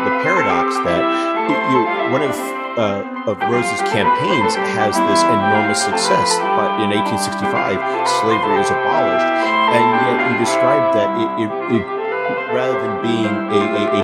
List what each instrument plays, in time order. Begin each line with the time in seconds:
Already playing: viola C4
0.00 cello B4, violin B5
0.11 violin F5
0.24 cello C5, violin C6
0.36 viola C4, cello A4, violin A5
0.49 cello G4, violin G5
0.61 violin G5
0.75 cello G4, violin G5
0.86 viola G3, cello E4, violin E5
1.12 violin G5
1.36 viola A3, cello A4, violin A5
1.48 cello C5, violin C6
1.62 violin A5
1.74 cello A4, violin A5
1.86 viola G3, cello F4, violin F5
1.98 cello E4, violin E5
2.13 violin B5
2.25 cello D4, violin D5
2.38 viola C4, cello C4, violin C5
2.64 violin C6
2.89 viola C4
3.02 viola B3
3.16 violin C6
3.28 viola C4
3.40 cello G2, viola G4, violin G4 G5
3.53 cello F2, viola F4, violin F4 F5
3.78 cello G2, viola G4, violin G4 G5
3.91 cello A2, viola A4, violin A4 A5
4.04 cello B2, viola B4, violin B4 B5
4.29 cello C3, viola C5, violin C5 C6
4.41 cello A2, viola A4, violin A4 A5
4.54 cello G2, viola G4, violin G4 G5
4.79 cello G2, viola G4, violin G4 G5
4.91 cello E2, viola E4, violin E4 E5
5.41 cello A2, violin C4 G5, viola G4
5.55 viola F4, violin F5
5.80 viola G4, violin G5
5.92 cello F2, violin F4 A5, viola A4
6.05 viola B4, violin B5
6.29 viola A4, violin A5
6.41 cello G2, violin E4 G5, viola G4
6.92 cello G2, violin E4
7.05 violin D4
7.31 violin E4
7.42 cello C3, violin E4 G5, viola G4
7.55 viola F4, violin F5
7.81 viola G4, violin G5
7.93 cello C3, violin F4 A5, viola A4
8.06 viola B4, violin B5
8.30 viola C5, violin C6
8.43 cello C3, violin E4 A5, viola A4
8.56 viola G4, violin G5
8.81 viola G4, violin G5
8.93 cello B2, viola E4, violin G4 E5
9.42 cello A2, violin E4 C6, viola C5
9.67 viola A4, violin A5
9.92 cello B2, violin D4 G5, viola G4
10.19 viola F4, violin F5
10.44 cello C3, viola E4, violin E4 E5
10.96 cello C2
11.48 cello C3, viola G4
11.61 viola F4
11.74 violin E5
11.87 viola G4
11.98 cello C3, viola A4, violin F5
12.12 viola B4
12.24 violin F5
12.37 viola C5
12.49 cello C3, viola A4, violin E5
12.61 viola G4
12.73 violin C5
12.86 viola G4
12.98 cello G2, viola E4, violin G5
13.23 violin C5 F5
13.47 cello A2, viola G4, violin E5
13.61 viola F4
13.74 violin C5
13.87 viola G4
13.98 cello F2, viola A4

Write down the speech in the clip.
the paradox that you one of uh, of Rose's campaigns has this enormous success. But in 1865, slavery is abolished, and yet you describe that it, it, it rather than being a, a, a,